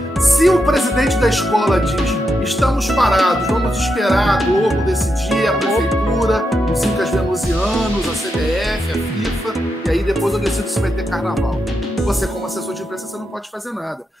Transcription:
Already playing: E4 G#4 B4
0.16 A1 A3 F#4 C#5, kick, closed hi-hat
0.46 A1 C#4 E4 A4 C#5, closed hi-hat
0.61 A1
0.76 F#5, snare, closed hi-hat
0.92 A1
1.07 C#4 E4 A4 C#5, kick, closed hi-hat, cowbell
1.22 A2 C#4 E4 A4 C#5
1.37 A1 E5, closed hi-hat
1.67 A2 C#4 E4 A4 C#5, kick, closed hi-hat
1.83 C#4 E4 A4 C#5, mid tom
1.98 A1 C#5, snare, closed hi-hat
2.13 mid tom
2.28 A1 C#4 E4 A4 C#5, closed hi-hat, mid tom
2.58 B1 B3 B4 F#5, kick, closed hi-hat
2.89 B1 B3 D#4 F#4 B4 E5, closed hi-hat
3.04 B1
3.19 snare, closed hi-hat
3.34 B1
3.49 B3 D#4 F#4 B4, kick, closed hi-hat, cowbell
3.64 B2 B3 D#4 F#4 B4 D#5
3.79 B1 F#5, closed hi-hat
4.09 B2 B3 D#4 F#4 B4 G#5, kick, closed hi-hat
4.25 B3 D#4 F#4 B4, mid tom
4.40 B1, snare, closed hi-hat
4.56 mid tom
4.70 C#2 C#4 E4 G#4 C#5 E5, closed hi-hat, mid tom
5.01 kick, closed hi-hat
5.31 C#2 C#4 E4 G#4 C#5, closed hi-hat
5.46 C#2
5.61 snare, closed hi-hat
5.76 C#2
5.91 C#4 E4 G#4 C#5, kick, closed hi-hat
6.06 C#3 C#4 E4 G#4 B4 D#5
6.21 B1 B3 B4 C#5 F#5, closed hi-hat
6.52 B2 B3 E4 F#4 B4, kick, closed hi-hat
6.67 B3 E4 F#4 B4, mid tom
6.82 B1, snare, closed hi-hat
7.13 B1 B3 E4 F#4 B4, closed hi-hat, mid tom
7.43 E1 E4 G#4 B4, kick, closed hi-hat, downlifter
7.73 E1 B3 E4 G#4 B4, closed hi-hat
7.88 E1
8.04 E1, snare, closed hi-hat
8.34 E2 B3 E4 G#4 B4, kick, closed hi-hat
8.64 E1, closed hi-hat
8.80 E2
8.94 E1 B3 E4 G#4 B4, closed hi-hat
9.10 mid tom
9.25 E1, snare, closed hi-hat
9.55 E2 B3 E4 G#4 B4, closed hi-hat
9.85 A1 A3 F#4 C#5, kick, closed hi-hat
10.16 A1 C#4 E4 A4 C#5, closed hi-hat
10.31 A1
10.46 A1, snare, closed hi-hat
10.76 A2 C#4 E4 A4 C#5, kick, closed hi-hat
11.07 A1, closed hi-hat
11.22 A2
11.37 A1 C#4 E4 A4 C#5, kick, closed hi-hat
11.52 mid tom
11.67 A1, snare, closed hi-hat
11.82 snare
11.98 E1 B3 E4 G#4 B4 E5 G#5 B5, kick, crash

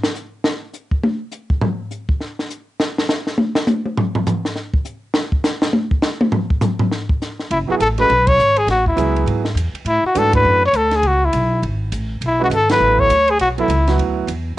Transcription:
0.03 snare
0.15 hi-hat pedal
0.44 snare
0.73 hi-hat pedal
0.91 kick
1.03 high tom
1.32 hi-hat pedal
1.50 kick
1.61 floor tom
1.91 hi-hat pedal
2.09 kick
2.21 snare
2.39 snare
2.50 hi-hat pedal
2.80 snare
2.98 snare
3.09 snare, hi-hat pedal
3.27 snare
3.38 high tom
3.55 snare
3.67 hi-hat pedal, high tom
3.86 high tom
3.97 floor tom
4.15 floor tom
4.26 floor tom, hi-hat pedal
4.45 snare
4.56 snare
4.74 kick
4.85 hi-hat pedal
5.14 snare
5.32 kick
5.44 snare, hi-hat pedal
5.62 snare
5.73 high tom
5.91 kick
6.02 snare, hi-hat pedal
6.21 high tom
6.32 floor tom
6.50 kick
6.61 floor tom, hi-hat pedal
6.79 floor tom
6.92 snare
7.09 kick
7.22 snare, hi-hat pedal
7.39 snare
7.50 F#1 E4, ride
7.67 F#3 B3 E4 F#4 G#4, muted upright bass stroke
7.80 A1 A4, hi-hat pedal, ride
7.98 G#3 C#4 F#4 A4 B4, ride
8.10 B1, ride
8.27 C#5, kick, ride
8.38 G#1, hi-hat pedal
8.56 G#4, ride
8.67 A1 F#4, snare, ride
8.86 E4, kick
8.96 C#2 F#3 B3 E4 G#4, hi-hat pedal, ride
9.16 ride
9.26 G#2, ride
9.45 snare
9.55 E2, hi-hat pedal, ride
9.73 muted upright bass stroke, ride
9.85 A2 E4, ride
10.04 F#4, muted upright bass stroke
10.15 G#2 E3 A3 D4 F#4 A4, hi-hat pedal, ride
10.33 B4, kick, ride
10.45 F#2
10.65 C#5
10.73 D2 A4, hi-hat pedal, ride
10.91 snare, ride
10.96 G#4
11.03 C#2, ride
11.07 F#4
11.25 E4
11.33 B1, hi-hat pedal, ride
11.62 G#1, ride
11.92 A1, hi-hat pedal, ride
12.21 B1, ride
12.26 E4
12.40 G#3 C#4 F#4 B4
12.44 F#4
12.50 G#1, hi-hat pedal, ride
12.54 A4
12.69 F#3 B3 E4 A4 B4, snare, ride
12.80 A1
12.99 C#5, kick
13.10 D2, hi-hat pedal, ride
13.28 G#4, ride
13.39 B1 F#4, ride
13.58 F#3 B3 E4 A4, ride
13.68 C#2, hi-hat pedal, ride
13.88 F#3 B3 E4 F#4, snare, ride
13.98 D2, ride
14.27 E2, hi-hat pedal, ride

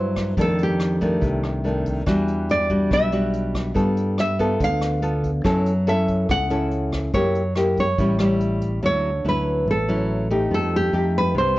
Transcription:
Already playing: G2 F#3 E4 C5
0.16 kick, cross-stick, closed hi-hat
0.37 F2 D#3 A3 D4, kick, closed hi-hat
0.41 A4
0.58 closed hi-hat
0.63 G4
0.79 cross-stick, closed hi-hat
1.01 D#3 A3 D4, kick, closed hi-hat
1.21 C2 C3, kick, closed hi-hat
1.43 cross-stick, closed hi-hat
1.64 D#3 A3 D4, closed hi-hat
1.85 kick, closed hi-hat
2.06 E2 E3 G3 D4 F#4, kick, cross-stick, closed hi-hat
2.28 closed hi-hat
2.49 D5, closed hi-hat
2.70 G3 D4 F#4, kick, closed hi-hat
2.91 B1 B2 E5, kick, cross-stick, closed hi-hat
3.12 G3 D4 F#4, closed hi-hat
3.33 closed hi-hat
3.55 kick, cross-stick, closed hi-hat
3.74 G2 G3 B3 F4 A4, kick, closed hi-hat
3.97 closed hi-hat
4.18 E5, cross-stick, closed hi-hat
4.39 B3 F4 A4, kick, closed hi-hat
4.60 D2 D3, kick, closed hi-hat
4.64 F5
4.81 cross-stick, closed hi-hat
5.02 B3 F4 A4, closed hi-hat
5.24 kick, closed hi-hat
5.44 F#2 F#3 C#4 E4 A4, kick, cross-stick, closed hi-hat
5.66 closed hi-hat
5.87 C#4 E4 A4 E5, closed hi-hat
6.08 kick, closed hi-hat
6.29 C#2 C#3 F#5, kick, cross-stick, closed hi-hat
6.50 C#4 E4 A4, closed hi-hat
6.71 closed hi-hat
6.92 kick, cross-stick, closed hi-hat
7.13 F#2 F#3 A#3 E4 G4 C#5, kick, closed hi-hat
7.35 closed hi-hat
7.55 A#3 E4 G4, cross-stick, closed hi-hat
7.77 C#5, kick, closed hi-hat
7.98 A1 A2 G3 C#4 E4, kick, closed hi-hat
8.18 G3 C#4 E4, cross-stick, closed hi-hat
8.40 closed hi-hat
8.61 kick, closed hi-hat
8.82 D2 D3 F#3 C#4 E4 C#5
9.25 D2 F#3 C#4 E4 B4
9.66 A1 A2
9.71 A4
9.88 F#3 C#4 E4
10.31 A3 D#4 G4
10.51 F2 F3 A4
10.76 G4
10.93 F2 A3 D#4 G4
11.18 B4
11.35 C2 C3 C5

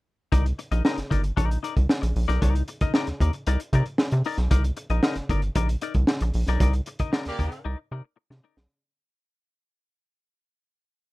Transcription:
0.32 C2 D#4 A#4 D5, kick, closed hi-hat
0.46 muted clean electric guitar stroke, closed hi-hat
0.59 muted clean electric guitar stroke, closed hi-hat
0.71 A#1 D#4 A#4 D#5, closed hi-hat
0.85 D#4 A#4 D#5, snare
0.98 G1, muted clean electric guitar stroke, snare, closed hi-hat
1.11 G1 D#4 A#4 D5, kick, closed hi-hat
1.23 muted clean electric guitar stroke, closed hi-hat
1.37 A#1 D#4 A#4 D5, kick, closed hi-hat
1.51 muted clean electric guitar stroke, closed hi-hat
1.63 D#4 A#4 D5, closed hi-hat
1.76 C2, kick, closed hi-hat
1.89 muted clean electric guitar stroke, snare
2.02 A#1, muted clean electric guitar stroke, closed hi-hat
2.16 A#1, open hi-hat
2.28 B1 D#4 A#4 D5, snare, closed hi-hat
2.42 C2 D#4 A#4 D5, kick, closed hi-hat
2.55 muted clean electric guitar stroke, closed hi-hat
2.68 muted clean electric guitar stroke, closed hi-hat
2.81 D#2 D#4 A#4 D#5, kick, closed hi-hat
2.94 D#4 A#4 D5, snare
3.07 D#2, muted clean electric guitar stroke, snare, closed hi-hat
3.20 D#2 D#4 A#4 D5, kick, closed hi-hat
3.33 closed hi-hat
3.47 C2 D#4 A#4 D5, closed hi-hat
3.60 muted clean electric guitar stroke, closed hi-hat
3.73 C3 D#4 A#4 D5, kick, closed hi-hat
3.86 closed hi-hat
3.98 snare
4.11 C3, muted clean electric guitar stroke, closed hi-hat
4.24 D#4 A#4 D5, open hi-hat
4.37 B1, muted clean electric guitar stroke, snare, closed hi-hat
4.51 C2 D#4 A#4 D5, kick, closed hi-hat
4.64 closed hi-hat
4.77 muted clean electric guitar stroke, closed hi-hat
4.90 A#1 D#4 A#4 D#5, closed hi-hat
5.03 D#4 A#4 D#5, snare
5.15 G1, muted clean electric guitar stroke, snare, closed hi-hat
5.29 G1 D#4 A#4 D5, kick, closed hi-hat
5.42 closed hi-hat
5.55 A#1 D#4 A#4 D5, kick, closed hi-hat
5.69 muted clean electric guitar stroke, closed hi-hat
5.81 D#4 A#4 D5, closed hi-hat
5.94 C2, muted clean electric guitar stroke, kick, closed hi-hat
6.07 muted clean electric guitar stroke, snare
6.20 A#1, muted clean electric guitar stroke, closed hi-hat
6.34 A#1, open hi-hat
6.47 B1 D#4 A#4 D5, snare, closed hi-hat
6.60 C2 D#4 A#4 D5, kick, closed hi-hat
6.73 muted clean electric guitar stroke, closed hi-hat
6.86 muted clean electric guitar stroke, closed hi-hat
6.99 D#2 D#4 A#4 D#5, kick, closed hi-hat
7.12 D#4 A#4 D5, snare
7.25 D#2 A#3 G4 D5, snare, closed hi-hat
7.39 D#2 D#4 A#4 D5, kick, closed hi-hat
7.52 muted clean electric guitar stroke, closed hi-hat
7.65 C2 D#4 A#4 D5
7.78 muted clean electric guitar stroke
7.91 C3 D#4 A#4 D5
8.16 muted clean electric guitar stroke
8.30 C3, muted clean electric guitar stroke, snare
8.44 D#4 A#4 D5
8.57 B1, muted clean electric guitar stroke, snare

